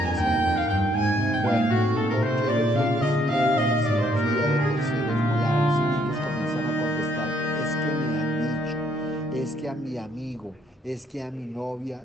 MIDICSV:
0, 0, Header, 1, 5, 480
1, 0, Start_track
1, 0, Key_signature, -3, "major"
1, 0, Tempo, 516351
1, 877, Time_signature, 6, 3, 24, 8
1, 2805, Tempo, 562852
1, 3765, Tempo, 610998
1, 4245, Tempo, 657174
1, 4725, Tempo, 718563
1, 8863, End_track
2, 0, Start_track
2, 0, Title_t, "Violin"
2, 0, Program_c, 0, 40
2, 56, Note_on_c, 0, 80, 74
2, 102, Note_off_c, 0, 80, 0
2, 180, Note_on_c, 0, 79, 98
2, 533, Note_on_c, 0, 77, 81
2, 547, Note_off_c, 0, 79, 0
2, 639, Note_off_c, 0, 77, 0
2, 645, Note_on_c, 0, 79, 78
2, 719, Note_off_c, 0, 79, 0
2, 888, Note_on_c, 0, 80, 87
2, 1230, Note_off_c, 0, 80, 0
2, 1239, Note_on_c, 0, 79, 70
2, 1285, Note_off_c, 0, 79, 0
2, 1350, Note_on_c, 0, 77, 79
2, 1587, Note_on_c, 0, 66, 88
2, 1601, Note_off_c, 0, 77, 0
2, 1831, Note_on_c, 0, 69, 78
2, 1845, Note_off_c, 0, 66, 0
2, 1949, Note_off_c, 0, 69, 0
2, 1955, Note_on_c, 0, 70, 77
2, 2002, Note_off_c, 0, 70, 0
2, 2074, Note_on_c, 0, 72, 76
2, 2306, Note_on_c, 0, 74, 81
2, 2320, Note_off_c, 0, 72, 0
2, 2562, Note_on_c, 0, 77, 81
2, 2576, Note_off_c, 0, 74, 0
2, 2801, Note_off_c, 0, 77, 0
2, 2807, Note_on_c, 0, 75, 81
2, 2875, Note_off_c, 0, 75, 0
2, 3039, Note_on_c, 0, 77, 89
2, 3282, Note_on_c, 0, 75, 81
2, 3294, Note_off_c, 0, 77, 0
2, 3510, Note_off_c, 0, 75, 0
2, 3515, Note_on_c, 0, 74, 78
2, 3637, Note_off_c, 0, 74, 0
2, 3643, Note_on_c, 0, 72, 73
2, 3762, Note_off_c, 0, 72, 0
2, 3767, Note_on_c, 0, 70, 80
2, 4116, Note_off_c, 0, 70, 0
2, 4120, Note_on_c, 0, 68, 66
2, 4242, Note_off_c, 0, 68, 0
2, 4250, Note_on_c, 0, 67, 68
2, 4486, Note_on_c, 0, 65, 82
2, 4497, Note_off_c, 0, 67, 0
2, 5199, Note_off_c, 0, 65, 0
2, 5203, Note_on_c, 0, 75, 70
2, 7254, Note_off_c, 0, 75, 0
2, 8863, End_track
3, 0, Start_track
3, 0, Title_t, "Oboe"
3, 0, Program_c, 1, 68
3, 45, Note_on_c, 1, 80, 82
3, 153, Note_off_c, 1, 80, 0
3, 158, Note_on_c, 1, 79, 100
3, 520, Note_on_c, 1, 77, 87
3, 534, Note_off_c, 1, 79, 0
3, 635, Note_on_c, 1, 79, 91
3, 649, Note_off_c, 1, 77, 0
3, 874, Note_on_c, 1, 80, 104
3, 888, Note_off_c, 1, 79, 0
3, 1237, Note_on_c, 1, 79, 92
3, 1251, Note_off_c, 1, 80, 0
3, 1346, Note_on_c, 1, 77, 99
3, 1360, Note_off_c, 1, 79, 0
3, 1578, Note_off_c, 1, 77, 0
3, 1584, Note_on_c, 1, 66, 89
3, 1692, Note_off_c, 1, 66, 0
3, 1827, Note_on_c, 1, 69, 90
3, 1942, Note_off_c, 1, 69, 0
3, 1947, Note_on_c, 1, 70, 83
3, 2068, Note_on_c, 1, 72, 91
3, 2082, Note_off_c, 1, 70, 0
3, 2308, Note_off_c, 1, 72, 0
3, 2314, Note_on_c, 1, 74, 100
3, 2424, Note_off_c, 1, 74, 0
3, 2551, Note_on_c, 1, 77, 93
3, 2803, Note_on_c, 1, 75, 94
3, 2816, Note_off_c, 1, 77, 0
3, 3040, Note_on_c, 1, 77, 107
3, 3053, Note_off_c, 1, 75, 0
3, 3280, Note_on_c, 1, 75, 94
3, 3293, Note_off_c, 1, 77, 0
3, 3517, Note_on_c, 1, 74, 96
3, 3530, Note_off_c, 1, 75, 0
3, 3641, Note_off_c, 1, 74, 0
3, 3658, Note_on_c, 1, 72, 83
3, 3768, Note_off_c, 1, 72, 0
3, 3773, Note_on_c, 1, 70, 103
3, 4119, Note_off_c, 1, 70, 0
3, 4143, Note_on_c, 1, 68, 84
3, 4253, Note_off_c, 1, 68, 0
3, 4258, Note_on_c, 1, 67, 88
3, 4495, Note_on_c, 1, 65, 85
3, 4506, Note_off_c, 1, 67, 0
3, 5198, Note_off_c, 1, 65, 0
3, 5202, Note_on_c, 1, 63, 87
3, 7252, Note_off_c, 1, 63, 0
3, 8863, End_track
4, 0, Start_track
4, 0, Title_t, "Pipe organ"
4, 0, Program_c, 2, 19
4, 0, Note_on_c, 2, 41, 61
4, 0, Note_on_c, 2, 62, 57
4, 0, Note_on_c, 2, 70, 53
4, 118, Note_on_c, 2, 58, 54
4, 127, Note_off_c, 2, 62, 0
4, 128, Note_off_c, 2, 70, 0
4, 135, Note_on_c, 2, 63, 58
4, 139, Note_off_c, 2, 41, 0
4, 147, Note_on_c, 2, 70, 55
4, 164, Note_on_c, 2, 39, 58
4, 371, Note_off_c, 2, 58, 0
4, 378, Note_off_c, 2, 39, 0
4, 408, Note_on_c, 2, 41, 57
4, 619, Note_off_c, 2, 41, 0
4, 645, Note_on_c, 2, 43, 62
4, 839, Note_off_c, 2, 63, 0
4, 844, Note_on_c, 2, 56, 61
4, 846, Note_off_c, 2, 70, 0
4, 856, Note_off_c, 2, 43, 0
4, 858, Note_on_c, 2, 63, 59
4, 870, Note_on_c, 2, 72, 57
4, 885, Note_on_c, 2, 44, 62
4, 1094, Note_off_c, 2, 44, 0
4, 1113, Note_on_c, 2, 48, 65
4, 1327, Note_off_c, 2, 48, 0
4, 1360, Note_on_c, 2, 46, 63
4, 1548, Note_off_c, 2, 63, 0
4, 1550, Note_off_c, 2, 56, 0
4, 1556, Note_on_c, 2, 60, 56
4, 1563, Note_off_c, 2, 72, 0
4, 1566, Note_on_c, 2, 63, 61
4, 1570, Note_off_c, 2, 46, 0
4, 1585, Note_on_c, 2, 69, 60
4, 1595, Note_on_c, 2, 45, 63
4, 1807, Note_off_c, 2, 45, 0
4, 1836, Note_on_c, 2, 46, 60
4, 2048, Note_off_c, 2, 46, 0
4, 2070, Note_on_c, 2, 48, 55
4, 2272, Note_on_c, 2, 58, 57
4, 2273, Note_off_c, 2, 60, 0
4, 2278, Note_off_c, 2, 63, 0
4, 2284, Note_on_c, 2, 65, 61
4, 2288, Note_off_c, 2, 48, 0
4, 2288, Note_off_c, 2, 69, 0
4, 2297, Note_on_c, 2, 68, 64
4, 2312, Note_on_c, 2, 46, 66
4, 2533, Note_off_c, 2, 46, 0
4, 2559, Note_on_c, 2, 48, 61
4, 2782, Note_off_c, 2, 48, 0
4, 2811, Note_on_c, 2, 50, 61
4, 2999, Note_off_c, 2, 58, 0
4, 3005, Note_off_c, 2, 65, 0
4, 3011, Note_off_c, 2, 68, 0
4, 3016, Note_on_c, 2, 63, 56
4, 3017, Note_off_c, 2, 50, 0
4, 3030, Note_on_c, 2, 67, 57
4, 3041, Note_on_c, 2, 48, 63
4, 3253, Note_off_c, 2, 48, 0
4, 3275, Note_on_c, 2, 46, 59
4, 3493, Note_off_c, 2, 46, 0
4, 3520, Note_on_c, 2, 44, 59
4, 3722, Note_off_c, 2, 63, 0
4, 3734, Note_off_c, 2, 67, 0
4, 3739, Note_on_c, 2, 63, 54
4, 3742, Note_off_c, 2, 44, 0
4, 3752, Note_on_c, 2, 67, 56
4, 3767, Note_on_c, 2, 46, 66
4, 3979, Note_off_c, 2, 46, 0
4, 4002, Note_on_c, 2, 50, 57
4, 4222, Note_off_c, 2, 50, 0
4, 4243, Note_on_c, 2, 48, 60
4, 4440, Note_on_c, 2, 56, 52
4, 4448, Note_off_c, 2, 63, 0
4, 4454, Note_off_c, 2, 67, 0
4, 4454, Note_on_c, 2, 62, 54
4, 4456, Note_off_c, 2, 48, 0
4, 4463, Note_on_c, 2, 65, 52
4, 4474, Note_on_c, 2, 46, 62
4, 4698, Note_off_c, 2, 46, 0
4, 4728, Note_on_c, 2, 50, 55
4, 4939, Note_off_c, 2, 50, 0
4, 4957, Note_on_c, 2, 48, 55
4, 5161, Note_off_c, 2, 56, 0
4, 5167, Note_off_c, 2, 62, 0
4, 5172, Note_off_c, 2, 65, 0
4, 5175, Note_off_c, 2, 48, 0
4, 5198, Note_on_c, 2, 51, 60
4, 5244, Note_on_c, 2, 55, 59
4, 5292, Note_on_c, 2, 58, 60
4, 5336, Note_on_c, 2, 63, 60
4, 5385, Note_on_c, 2, 70, 57
4, 7249, Note_off_c, 2, 51, 0
4, 7295, Note_off_c, 2, 55, 0
4, 7343, Note_off_c, 2, 58, 0
4, 7387, Note_off_c, 2, 63, 0
4, 7435, Note_off_c, 2, 70, 0
4, 8863, End_track
5, 0, Start_track
5, 0, Title_t, "Cello"
5, 0, Program_c, 3, 42
5, 0, Note_on_c, 3, 41, 73
5, 163, Note_on_c, 3, 39, 71
5, 177, Note_off_c, 3, 41, 0
5, 395, Note_off_c, 3, 39, 0
5, 400, Note_on_c, 3, 41, 75
5, 634, Note_off_c, 3, 41, 0
5, 638, Note_on_c, 3, 43, 70
5, 871, Note_off_c, 3, 43, 0
5, 878, Note_on_c, 3, 44, 70
5, 1105, Note_off_c, 3, 44, 0
5, 1110, Note_on_c, 3, 48, 67
5, 1338, Note_off_c, 3, 48, 0
5, 1343, Note_on_c, 3, 46, 75
5, 1580, Note_off_c, 3, 46, 0
5, 1589, Note_on_c, 3, 45, 68
5, 1664, Note_off_c, 3, 45, 0
5, 1822, Note_on_c, 3, 46, 69
5, 2057, Note_off_c, 3, 46, 0
5, 2062, Note_on_c, 3, 48, 68
5, 2299, Note_off_c, 3, 48, 0
5, 2304, Note_on_c, 3, 46, 68
5, 2547, Note_off_c, 3, 46, 0
5, 2552, Note_on_c, 3, 48, 63
5, 2626, Note_off_c, 3, 48, 0
5, 2802, Note_on_c, 3, 50, 72
5, 2870, Note_off_c, 3, 50, 0
5, 3030, Note_on_c, 3, 48, 70
5, 3264, Note_off_c, 3, 48, 0
5, 3269, Note_on_c, 3, 46, 71
5, 3337, Note_off_c, 3, 46, 0
5, 3517, Note_on_c, 3, 44, 74
5, 3757, Note_off_c, 3, 44, 0
5, 3763, Note_on_c, 3, 46, 76
5, 3990, Note_off_c, 3, 46, 0
5, 3995, Note_on_c, 3, 50, 60
5, 4234, Note_off_c, 3, 50, 0
5, 4239, Note_on_c, 3, 48, 67
5, 4467, Note_off_c, 3, 48, 0
5, 4471, Note_on_c, 3, 46, 62
5, 4716, Note_off_c, 3, 46, 0
5, 4719, Note_on_c, 3, 50, 71
5, 4949, Note_off_c, 3, 50, 0
5, 4953, Note_on_c, 3, 48, 67
5, 5190, Note_off_c, 3, 48, 0
5, 5194, Note_on_c, 3, 51, 70
5, 7245, Note_off_c, 3, 51, 0
5, 8863, End_track
0, 0, End_of_file